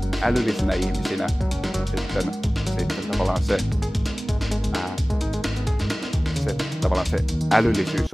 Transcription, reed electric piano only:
0.02 0.09 F#3 medium
0.13 0.18 F#4 medium
0.25 0.58 F#3 medium
0.59 0.67 F#3 medium
0.82 0.87 F#3 medium
0.94 1.04 F#3 medium
1.05 1.10 F#4 medium
1.40 1.51 F#3 medium
1.51 1.63 C#4 medium
1.64 1.71 F#3 loud
1.74 1.82 F#3 loud
1.97 2.02 A#3 loud
2.21 2.29 F3 medium
2.44 2.49 G#3 medium
2.67 3.01 F#3 medium
3.03 3.12 G#3 medium
3.14 3.18 G#3 medium
3.72 3.79 G#3 medium
3.82 3.87 G#4 medium
3.95 4.27 G#3 medium
4.29 4.37 G#3 medium
4.51 4.56 G#3 loud
4.64 4.73 G#3 medium
4.74 4.79 G#4 medium
5.10 5.20 G#3 loud
5.21 5.33 D#4 medium
5.34 5.40 G#3 medium
5.45 5.52 B3 medium
5.57 5.63 B3 medium
5.67 5.79 G#4 medium
5.80 5.89 G#3 medium
5.90 6.01 F#3 medium
6.02 6.09 B3 medium
6.13 6.18 D#3 medium
6.36 6.70 C#3 loud
6.71 6.81 D#3 medium
6.82 6.87 D#3 medium
7.41 7.48 D#3 medium
7.51 7.56 D#4 medium
7.64 7.96 D#3 medium
7.97 8.06 D#3 medium

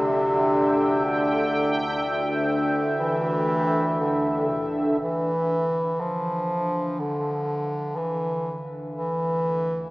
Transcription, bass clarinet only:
0.00 1.06 C3 medium
1.04 2.54 D3 medium
3.00 3.97 E3 loud
4.00 4.72 D3 medium
5.02 6.02 E3 medium
6.00 7.01 F3 medium
7.00 7.98 D3 medium
7.97 8.71 E3 medium
8.95 9.90 E3 medium

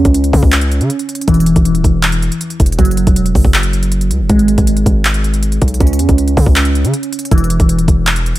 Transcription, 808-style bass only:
0.05 0.32 C#2 loud
0.33 0.42 C#3 loud
0.43 0.82 C#2 loud
0.80 0.89 C#3 loud
1.28 1.55 E1 loud
1.56 1.76 E1 loud
1.75 1.84 D#1 loud
1.84 2.30 E1 loud
2.60 2.78 E1 loud
2.79 3.06 F#1 loud
3.07 3.34 E1 loud
3.35 3.44 F#1 loud
3.45 4.12 F#1 loud
4.11 4.22 C#2 loud
4.20 4.29 F#1 loud
4.30 4.57 G#1 loud
4.58 4.85 G#1 loud
4.86 5.59 G#1 loud
5.62 5.80 B1 loud
5.80 6.01 C#2 loud
5.99 6.08 E2 loud
6.09 6.36 C#2 loud
6.37 6.46 C#3 loud
6.46 6.86 C#2 loud
6.84 6.93 C#3 loud
7.31 7.59 E1 loud
7.60 7.80 E1 loud
7.79 7.88 D#1 loud
7.88 8.33 E1 loud

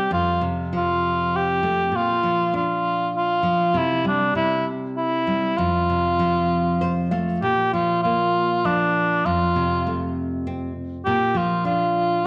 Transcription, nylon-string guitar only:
0.00 0.10 G3 medium
0.11 1.90 F2 medium
0.41 1.60 C3 soft
0.73 1.90 F3 soft
1.63 1.93 A3 medium
1.92 3.69 A#2 medium
2.23 3.40 F3 soft
2.54 3.70 D4 medium
3.43 3.73 F3 medium
3.74 4.34 C3 medium
4.05 5.22 G3 soft
4.35 5.53 C3 medium
5.27 5.56 G3 medium
5.58 7.39 F2 medium
5.90 7.08 C3 soft
6.19 7.39 F3 soft
6.81 7.09 C5 medium
7.11 7.41 A3 soft
7.11 7.40 F5 medium
7.42 9.21 A#2 medium
7.73 8.64 F3 soft
8.05 9.22 A#3 medium
8.65 9.23 F3 medium
9.26 11.02 F2 medium
9.56 10.72 C3 medium
9.87 11.02 A3 medium
10.47 11.04 C4 medium
11.07 12.27 A#2 medium
11.35 12.24 F3 soft
11.65 12.27 D4 medium

